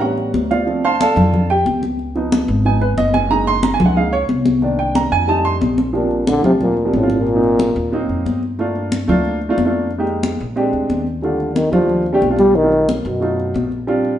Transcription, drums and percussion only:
0.01 high conga
0.18 high conga
0.34 high conga
0.51 high conga
0.67 high conga
0.84 high conga
1.01 high conga
1.17 high conga, low conga
1.34 high conga, low conga
1.50 high conga
1.66 high conga
1.83 high conga
1.99 high conga
2.16 high conga
2.32 high conga
2.49 high conga
2.65 high conga
2.81 high conga
2.98 high conga
3.14 high conga
3.31 high conga
3.47 high conga
3.63 high conga
3.80 high conga, low conga
3.96 high conga
4.13 high conga
4.29 high conga
4.46 high conga
4.62 high conga
4.79 high conga
4.95 high conga
5.12 high conga
5.28 high conga
5.45 high conga
5.62 high conga
5.78 high conga
5.95 high conga
6.11 high conga
6.27 high conga
6.44 low conga
6.61 high conga, low conga
6.77 high conga
6.93 high conga
7.10 high conga
7.26 high conga
7.44 high conga
7.59 high conga
7.76 high conga
7.93 high conga
8.09 high conga
8.26 high conga
8.43 high conga
8.59 high conga
8.76 high conga
8.92 high conga
9.09 low conga
9.25 high conga
9.42 high conga
9.58 high conga
9.91 high conga
10.07 high conga
10.23 high conga
10.40 high conga
10.57 high conga
10.73 high conga
10.90 high conga
11.07 high conga
11.24 high conga
11.40 high conga
11.56 high conga
11.73 low conga
11.89 high conga
12.06 high conga
12.22 high conga
12.39 high conga
12.55 high conga
12.72 high conga
12.89 high conga
13.06 high conga
13.22 high conga
13.40 high conga
13.56 high conga
13.72 high conga
13.88 high conga
14.05 high conga

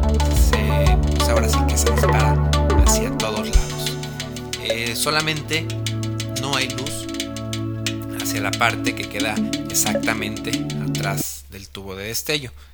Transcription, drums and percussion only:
0.03 closed hi-hat
0.09 closed hi-hat
0.14 closed hi-hat
0.20 closed hi-hat
0.25 closed hi-hat
0.31 closed hi-hat
0.36 kick, closed hi-hat
0.53 cross-stick, closed hi-hat
0.86 kick, closed hi-hat
1.03 closed hi-hat
1.07 closed hi-hat
1.11 closed hi-hat
1.16 closed hi-hat
1.20 closed hi-hat
1.36 closed hi-hat, high bongo
1.53 closed hi-hat
1.70 closed hi-hat
1.86 cross-stick, closed hi-hat, high bongo
1.98 cross-stick
2.03 closed hi-hat, high tom, high bongo
2.09 cross-stick
2.20 closed hi-hat
2.53 closed hi-hat
2.70 closed hi-hat, high tom
2.78 kick
2.86 closed hi-hat
2.95 closed hi-hat
3.20 closed hi-hat
3.36 closed hi-hat
3.53 closed hi-hat, crash
3.70 closed hi-hat
3.86 closed hi-hat
4.03 closed hi-hat
4.20 closed hi-hat
4.36 closed hi-hat
4.53 closed hi-hat
4.70 closed hi-hat, high bongo
4.86 closed hi-hat
5.03 closed hi-hat
5.20 closed hi-hat
5.36 closed hi-hat
5.53 closed hi-hat
5.70 closed hi-hat
5.86 closed hi-hat
6.03 closed hi-hat
6.20 closed hi-hat
6.36 closed hi-hat, cabasa
6.53 closed hi-hat
6.61 closed hi-hat
6.70 closed hi-hat
6.78 closed hi-hat
6.86 closed hi-hat
7.03 closed hi-hat
7.09 closed hi-hat
7.14 closed hi-hat
7.20 closed hi-hat
7.36 closed hi-hat
7.53 closed hi-hat
7.86 closed hi-hat
8.20 closed hi-hat
8.36 closed hi-hat
8.53 closed hi-hat
8.70 closed hi-hat
8.86 closed hi-hat
9.03 closed hi-hat
9.20 closed hi-hat
9.36 closed hi-hat
9.53 closed hi-hat
9.70 closed hi-hat
9.86 closed hi-hat
9.95 high bongo
10.03 closed hi-hat
10.06 closed hi-hat
10.08 closed hi-hat
10.10 closed hi-hat
10.13 closed hi-hat
10.15 closed hi-hat
10.17 closed hi-hat
10.37 closed hi-hat
10.53 closed hi-hat
10.70 closed hi-hat
10.95 closed hi-hat
11.03 closed hi-hat

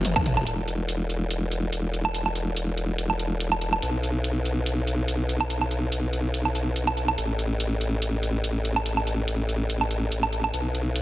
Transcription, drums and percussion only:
0.05 closed hi-hat, mid tom
0.16 kick, mid tom, low woodblock
0.26 closed hi-hat, mid tom
0.37 mid tom, low woodblock
0.47 closed hi-hat
0.68 closed hi-hat
0.89 closed hi-hat
1.10 closed hi-hat
1.31 closed hi-hat
1.52 closed hi-hat
1.73 closed hi-hat
1.94 closed hi-hat
2.05 low woodblock
2.15 closed hi-hat
2.26 low woodblock
2.36 closed hi-hat
2.56 closed hi-hat
2.77 closed hi-hat
2.98 closed hi-hat
3.10 low woodblock
3.19 closed hi-hat
3.40 closed hi-hat
3.52 low woodblock
3.61 closed hi-hat
3.73 low woodblock
3.82 closed hi-hat
4.03 closed hi-hat
4.24 closed hi-hat
4.45 closed hi-hat
4.66 closed hi-hat
4.87 closed hi-hat
5.08 closed hi-hat
5.29 closed hi-hat
5.41 low woodblock
5.50 closed hi-hat
5.61 low woodblock
5.71 closed hi-hat
5.92 closed hi-hat
6.13 closed hi-hat
6.34 closed hi-hat
6.45 low woodblock
6.55 closed hi-hat
6.76 closed hi-hat
6.87 low woodblock
6.97 closed hi-hat
7.08 low woodblock
7.18 closed hi-hat
7.39 closed hi-hat
7.60 closed hi-hat
7.81 closed hi-hat
8.02 closed hi-hat
8.23 closed hi-hat
8.44 closed hi-hat
8.65 closed hi-hat
8.76 low woodblock
8.86 closed hi-hat
8.97 low woodblock
9.07 closed hi-hat
9.28 closed hi-hat
9.49 closed hi-hat
9.70 closed hi-hat
9.81 low woodblock
9.91 closed hi-hat
10.12 closed hi-hat
10.23 low woodblock
10.33 closed hi-hat
10.44 low woodblock
10.54 closed hi-hat
10.75 closed hi-hat
10.96 closed hi-hat

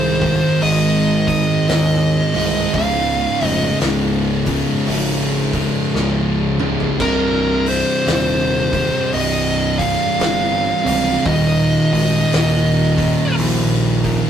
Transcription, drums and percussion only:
0.22 kick, open hi-hat
0.61 open hi-hat
1.28 kick, open hi-hat
1.68 snare, open hi-hat
2.34 open hi-hat
2.73 kick, open hi-hat
3.40 open hi-hat
3.80 snare, open hi-hat
4.46 kick, open hi-hat
4.86 open hi-hat
5.53 kick, open hi-hat
5.95 snare
6.60 mid tom
6.80 floor tom
7.00 kick, crash
7.66 open hi-hat
8.06 snare, open hi-hat
8.73 kick, open hi-hat
9.13 open hi-hat
9.79 kick, open hi-hat
10.19 snare, open hi-hat
10.86 open hi-hat
11.26 kick, open hi-hat
11.93 open hi-hat
12.32 snare, open hi-hat
12.98 kick, open hi-hat
13.38 open hi-hat
14.04 kick, open hi-hat

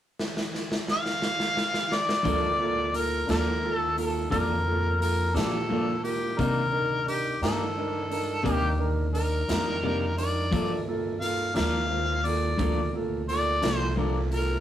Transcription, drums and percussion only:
0.19 snare
0.37 snare
0.54 snare
0.72 snare
0.88 snare
1.06 snare
1.22 snare
1.40 snare
1.57 snare
1.74 snare
1.92 snare
2.09 snare
2.25 kick, closed hi-hat
2.94 closed hi-hat
3.29 snare, closed hi-hat
3.98 closed hi-hat
4.32 kick, closed hi-hat
5.02 closed hi-hat
5.36 snare, closed hi-hat
6.05 closed hi-hat
6.39 kick, closed hi-hat
7.08 closed hi-hat
7.43 snare, closed hi-hat
8.11 closed hi-hat
8.46 kick, closed hi-hat
9.15 closed hi-hat
9.49 snare, closed hi-hat
10.18 closed hi-hat
10.53 kick, closed hi-hat
11.22 closed hi-hat
11.56 snare, closed hi-hat
12.25 closed hi-hat
12.59 kick, closed hi-hat
13.29 closed hi-hat
13.62 snare, closed hi-hat
14.32 closed hi-hat

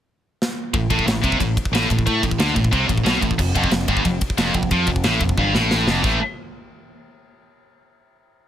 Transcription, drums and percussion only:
0.42 snare
0.74 kick, ride
0.90 kick, ride
0.99 kick
1.08 snare, ride
1.24 kick, ride
1.32 kick
1.40 kick, ride
1.57 kick, ride
1.65 kick
1.75 snare, ride
1.90 kick, ride
1.99 kick
2.07 kick, ride
2.23 kick, ride
2.31 kick
2.40 snare, ride
2.56 kick, ride
2.64 kick
2.73 kick, ride
2.89 kick, ride
2.98 kick
3.06 snare, ride
3.22 kick, ride
3.31 kick
3.39 kick, crash
3.55 kick, ride
3.64 kick
3.71 snare, ride
3.88 kick, ride
3.97 kick
4.05 kick, ride
4.21 kick, ride
4.30 kick
4.38 snare, ride
4.54 kick, ride
4.63 kick
4.71 kick, ride
4.87 kick, ride
4.96 kick
5.04 snare, ride
5.20 kick, ride
5.29 kick
5.38 kick, high tom
5.55 snare
5.71 snare
5.88 snare
6.04 kick, crash

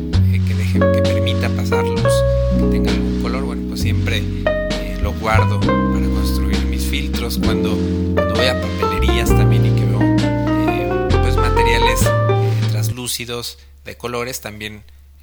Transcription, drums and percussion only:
0.13 brush sweep, snare
1.05 brush sweep, snare, hi-hat pedal
1.96 brush sweep, snare
2.87 brush sweep, snare, hi-hat pedal
3.79 brush sweep
4.70 brush sweep, snare, hi-hat pedal
5.61 brush sweep, snare
6.53 brush sweep, snare, hi-hat pedal
7.14 snare
7.43 brush sweep, snare
8.35 brush sweep, snare, hi-hat pedal
9.27 brush sweep
10.18 brush sweep, snare, hi-hat pedal
11.10 brush sweep, snare
12.01 brush sweep, snare, hi-hat pedal
12.62 snare

